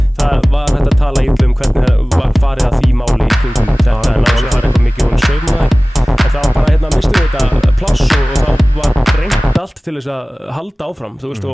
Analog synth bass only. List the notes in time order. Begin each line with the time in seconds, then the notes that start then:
0.19 E1
0.32 E1
0.67 E1
0.80 E1
1.16 E1
1.28 E1
1.63 D1
1.76 E1
2.11 E2
2.24 D1
2.60 E1
2.72 E1
3.08 E1
3.20 E1
3.56 D1
3.68 E1
4.04 E1
4.16 E1
4.52 E1
4.64 E1
5.00 E1
5.12 E1
5.47 D1
5.60 E1
5.96 E1
6.08 E1
6.44 E1
6.56 E1
6.92 E1
7.04 E1
7.40 D1
7.52 E1
7.88 E1
8.00 E1
8.36 E1
8.48 E1
8.84 E1
8.96 E1
9.31 D1
9.44 E1